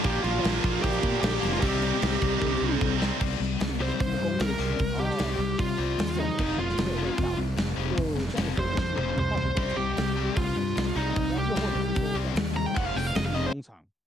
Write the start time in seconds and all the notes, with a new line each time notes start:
0.02 A#1 A#2 D3 F3 A#3 G4, kick, crash
0.07 D4
0.24 A#1 F4, crash
0.44 A#1, snare, crash
0.64 A#1, kick, crash
0.82 A#1 G4, kick, crash
1.03 A#2, kick, crash
1.21 A#1 G4, snare, crash
1.40 F1 A#2 F3 A#3, crash
1.44 snare
1.53 F4, snare
1.61 C2 C3 G3 C4 D#4 G4, kick, crash
1.82 crash
2.02 C2, snare, crash
2.22 C2, kick, crash
2.42 C2, kick
2.61 C2
2.81 C2, kick
2.99 C3 G3 C4, snare
3.19 C2 C3 G3 C4, kick, crash
3.40 C2 C3 G3, snare
3.59 C2 C3 G3, snare, open hi-hat
3.79 C3 G3 C4 C5
3.99 C2 C3 G3 C5, kick, open hi-hat
4.18 G2 C3 G3
4.39 C2 C3 G3 A#4, snare, open hi-hat
4.58 C2 C3 G3 C4
4.79 C2 C3 G3, kick, open hi-hat
4.98 C3 G3 G4
5.11 snare
5.18 C2 C3 G3 C4, snare, open hi-hat
5.38 C2 C3 G3
5.58 C3 G3 F4, kick, open hi-hat
5.77 C2 C3 G3 C4
5.98 D#2 C3 G3, snare, open hi-hat
6.17 C3 G3 D#4
6.38 F1 F2 C3 F3, kick, crash
6.58 F1 F2 C3 F4
6.69 snare
6.77 F1 F2 C3, snare, open hi-hat
6.97 F2 C3 F3
7.18 F1 F2 C3, kick, open hi-hat
7.37 C2 F2 C3
7.57 F1 F2 C3, snare, open hi-hat
7.76 F1 F2 C3 F3
7.95 F1 F2 C3, kick, open hi-hat
8.16 F2 C3, snare
8.29 snare
8.35 F1 F2 C3 F3, snare, open hi-hat
8.56 F1 F2 C3 C5, kick
8.75 F2 C3 C5, kick, snare
8.95 F1 F2 C3 F3, high tom
9.14 C2 F2 C3, mid tom
9.19 C5
9.35 F2 C3, floor tom
9.56 C2 C3 G3 C4, kick, crash
9.76 C2 C3 G3 G4
9.96 C2 C3 G3, snare, open hi-hat
10.16 C3 G3 C4
10.36 C2 C3 G3 F4, kick, open hi-hat
10.56 G2 C3 G3
10.76 C2 C3 G3, snare, open hi-hat
10.96 C2 C3 G3 C4 D#4
11.15 C2 C3 G3, kick, open hi-hat
11.36 C3 G3 G4
11.55 C2 C3 G3 C4, snare, open hi-hat
11.75 C2 C3 G3
11.95 C3 G3, kick, open hi-hat
12.14 C2 C3 G3 C4
12.34 D#2 C3 G3, snare, open hi-hat
12.54 C3 G3 A#5
12.66 G5
12.73 F1 F2 C3 F3 F#5, kick, crash
12.86 F5
12.94 F1 F2 C3 G5, snare
13.07 F5
13.15 F1 F2 C3 D#5, snare, open hi-hat
13.26 F5
13.33 F2 C3 F3 D#5
13.46 C5